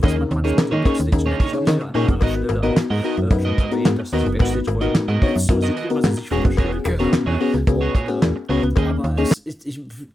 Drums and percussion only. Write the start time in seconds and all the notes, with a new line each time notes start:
0.03 kick, closed hi-hat, cowbell
0.31 closed hi-hat
0.44 closed hi-hat
0.58 snare, clap, closed hi-hat, cowbell
0.85 kick, closed hi-hat, cowbell
0.99 closed hi-hat
1.12 kick, closed hi-hat, cowbell
1.40 kick, closed hi-hat
1.53 closed hi-hat
1.67 snare, clap, closed hi-hat, cowbell
1.81 closed hi-hat
1.95 open hi-hat
2.08 kick, closed hi-hat
2.21 kick, closed hi-hat, cowbell
2.36 closed hi-hat
2.49 closed hi-hat, cowbell
2.63 closed hi-hat
2.76 snare, clap, closed hi-hat, cowbell
3.04 open hi-hat
3.17 closed hi-hat
3.31 kick, closed hi-hat, cowbell
3.58 kick, closed hi-hat
3.71 closed hi-hat
3.85 snare, clap, closed hi-hat, cowbell
4.13 open hi-hat
4.26 closed hi-hat
4.39 kick, closed hi-hat, cowbell
4.54 closed hi-hat
4.67 closed hi-hat, cowbell
4.81 closed hi-hat
4.95 snare, clap, closed hi-hat, cowbell
5.08 closed hi-hat
5.22 kick, open hi-hat
5.35 closed hi-hat
5.49 kick, closed hi-hat, cowbell
5.77 closed hi-hat
5.90 closed hi-hat
6.04 snare, clap, closed hi-hat, cowbell
6.17 closed hi-hat
6.31 open hi-hat
6.45 kick, closed hi-hat
6.57 kick, closed hi-hat, cowbell
6.72 closed hi-hat
6.85 closed hi-hat, cowbell
6.99 closed hi-hat
7.13 snare, clap, closed hi-hat, cowbell
7.41 open hi-hat
7.54 closed hi-hat
7.67 kick, closed hi-hat, cowbell
7.95 kick, closed hi-hat
8.08 closed hi-hat
8.22 snare, clap, closed hi-hat, cowbell
8.50 open hi-hat
8.63 closed hi-hat
8.76 kick, closed hi-hat, cowbell
9.04 closed hi-hat
9.18 closed hi-hat
9.31 cowbell